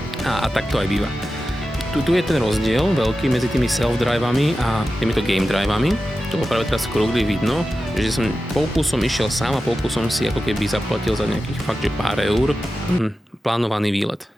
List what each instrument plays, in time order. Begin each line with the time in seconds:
Already playing: overdriven electric guitar E2 B2 E3, distorted electric guitar E2 B2 E3, tonewheel organ E4 B4 F#5
0.18 fingered electric bass E1, lead electric guitar B4 D5, snare, crash
0.44 fingered electric bass C#2, kick, crash
0.58 lead electric guitar C#5 E5
0.69 fingered electric bass D2, overdriven electric guitar D3 A3, tonewheel organ D4 A4 E5, lead electric guitar F#5, kick, crash
0.73 overdriven electric guitar D4, lead electric guitar D5
0.96 fingered electric bass D2, kick, crash
1.21 fingered electric bass D2, lead electric guitar D5 F#5, snare, crash
1.37 snare
1.48 fingered electric bass D2, overdriven electric guitar D3 A3 D4, kick, crash
1.62 lead electric guitar C#5 E5
1.73 fingered electric bass E1, overdriven electric guitar E2 B2, tonewheel organ E4 B4 F#5, lead electric guitar E5, kick, crash
1.77 overdriven electric guitar E3, lead electric guitar B4
2.01 crash
2.15 lead electric guitar G4 B4
2.27 fingered electric bass E1, snare, crash
2.51 fingered electric bass E1, overdriven electric guitar E2 B2 E3, lead electric guitar A4 C#5, kick, crash
2.78 fingered electric bass A1, overdriven electric guitar A2 E3 A3, tonewheel organ A3 E4, kick, crash
3.05 fingered electric bass A1, kick, crash
3.31 fingered electric bass C#2, snare, crash
3.55 fingered electric bass A1, overdriven electric guitar A2 E3 A3, kick, crash
3.71 snare
3.81 fingered electric bass D2, overdriven electric guitar D3 A3, tonewheel organ D4 E5, kick, crash
3.85 overdriven electric guitar D4, tonewheel organ A4
4.08 crash
4.34 fingered electric bass D2, snare, crash
4.60 fingered electric bass D2, overdriven electric guitar D3 A3 D4, kick, crash
4.86 fingered electric bass G1, overdriven electric guitar G2 D3, tonewheel organ G3, kick, crash
4.91 overdriven electric guitar G3
5.12 fingered electric bass G1, lead electric guitar G4 B4, kick, crash
5.38 fingered electric bass G1, snare, crash
5.64 fingered electric bass G1, overdriven electric guitar D3 G3, kick, crash
5.68 overdriven electric guitar G2
5.90 fingered electric bass G1, lead electric guitar B4 D5, kick, crash
6.16 lead electric guitar A4 C#5, crash
6.42 fingered electric bass D2, lead electric guitar B4, snare, crash
6.46 lead electric guitar D5
6.68 fingered electric bass E1, overdriven electric guitar E2 B2 E3, tonewheel organ E3 B3 F#4, kick, crash
6.73 lead electric guitar B4 F#5
6.94 fingered electric bass E1, lead electric guitar B4 E5, crash
7.19 fingered electric bass E1, kick, crash
7.45 fingered electric bass G1, overdriven electric guitar E2 B2 E3, lead electric guitar E5, snare, crash
7.49 lead electric guitar B4
7.71 fingered electric bass E1, kick, crash
7.86 snare
7.96 fingered electric bass E1, kick, crash
8.23 crash
8.49 fingered electric bass E1, snare, crash
8.75 fingered electric bass E1, kick, crash
9.00 fingered electric bass E1, overdriven electric guitar E2 B2 E3, kick, crash
9.27 fingered electric bass E1, overdriven electric guitar E2 B2, crash
9.39 fingered electric bass E1, overdriven electric guitar E2 B2
9.53 fingered electric bass D2, overdriven electric guitar D3 A3 D4, snare, crash
9.79 kick, crash
10.04 crash
10.30 kick, crash
10.55 fingered electric bass G1, overdriven electric guitar G2 D3 G3, snare, crash
10.82 fingered electric bass B1, overdriven electric guitar B2 F#3 B3, crash
11.07 fingered electric bass E1, overdriven electric guitar E2 B2 E3, kick, crash
11.34 fingered electric bass E1, overdriven electric guitar E2 B2, crash
11.47 fingered electric bass E1, overdriven electric guitar E2 B2
11.59 fingered electric bass D2, overdriven electric guitar D3 A3 D4, snare, crash
11.85 kick, crash
12.11 crash
12.37 kick, crash
12.62 fingered electric bass G1, overdriven electric guitar G2 D3 G3, snare, crash
12.87 fingered electric bass B1, overdriven electric guitar B2 F#3 B3, crash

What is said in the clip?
A, a tak to aj býva. Tu, tu je ten rozdiel veľký medzi tými self-drivami a týmito game drivami to bolo práve teraz v Krugli vidno, že som polku som išiel sám a polku som si ako keby zaplatil za nejakých fakt, že pár eur mm, plánovaný výlet.